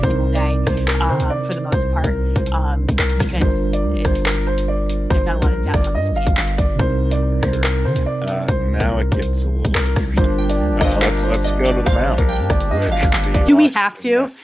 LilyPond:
<<
  \new Staff \with { instrumentName = "Synth pluck" } { \time 4/4 \key g \minor \tempo 4 = 142 r1 | r1 | r1 | r1 |
r1 | r1 | r8 g''4 ees''8 f''4 ees''8 d''8 | f''4 g''4. f''4. | }
  \new Staff \with { instrumentName = "Grand piano" } { \time 4/4 \key g \minor c''8. d''8. c''8 bes'8 c''8 d''4 | c''8. bes'8. c''4. bes'8 r8 | c''8. d''8. c''8 bes'8 c''8 d''4 | c''8. bes'8. d''8 ees''8 f''4 d''8 |
c''8. d''8. c''8 bes'8 c''8 d''4 | c''8. bes'8. c''4. bes'8 r8 | c''8. d''8. c''8 bes'8 c''8 d''4 | c''8. bes'8. d''8 ees''8 f''4 d''8 | }
  \new Staff \with { instrumentName = "Tine electric piano" } { \time 4/4 \key g \minor <c c' ees' bes'>1~ | <c c' ees' bes'>1 | <g d' f' bes'>1~ | <g d' f' bes'>1 |
<c c' ees' bes'>1~ | <c c' ees' bes'>1 | <g d' f' bes'>1~ | <g d' f' bes'>1 | }
  \new Staff \with { instrumentName = "Harmonium" } { \time 4/4 \key g \minor r1 | r1 | r1 | r1 |
r1 | r1 | <f bes d' g'>1~ | <f bes d' g'>1 | }
  \new Staff \with { instrumentName = "808-style bass" } { \clef bass \time 4/4 \key g \minor c,4. c,4 ees16 c,16 r4 | c,8 d,16 c,8. c,4~ c,16 c,16 c,8 c,8 | g,,4 d,16 g,,16 g,,2~ g,,8 | g,,8 bes,,16 bes,,8 g,16 g,,8 g,16. g,,16. g,,16 g,,8 g,,8 |
c,4. c,4 ees16 c,16 r4 | c,8 d,16 c,8. c,4~ c,16 c,16 c,8 c,8 | g,,4 d,16 g,,16 g,,2~ g,,8 | g,,8 bes,,16 bes,,8 g,16 g,,8 g,16. g,,16. g,,16 g,,8 g,,8 | }
  \new DrumStaff \with { instrumentName = "Drums" } \drummode { \time 4/4 <hh bd>8. hh16 r8 <hh bd ss>16 hh16 hc8. hh16 r8 hh8 | <hh bd>8. <hh bd>16 r8 <hh bd>16 hh16 r8. <hh bd>16 hc16 hh16 <hho bd ss>8 | <hh bd>8. hh16 r8 <hh bd ss>16 hh16 hc8. hh16 r8 hh8 | <hh bd>8. <hh bd>16 r8 <hh bd ss>16 hh16 r8. <hh bd>16 hc16 hh16 <hh bd>8 |
<hh bd>8. hh16 r8 <hh bd ss>16 hh16 hc8. hh16 r8 hh8 | <hh bd>8. <hh bd>16 r8 <hh bd>16 hh16 r8. <hh bd>16 hc16 hh16 <hho bd ss>8 | <hh bd>8. hh16 r8 <hh bd ss>16 hh16 hc8. hh16 r8 hh8 | <hh bd>8. <hh bd>16 r8 <hh bd ss>16 hh16 r8. <hh bd>16 hc16 hh16 <hh bd>8 | }
>>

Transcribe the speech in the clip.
single day, um, for the most part, um, because it's just there's not a lot of depth on this team. Yeah, for sure. Yeah. Uh, now it gets a little interesting. Mm-hmm. Uh, let's let's go to the mound with the. Do we have to?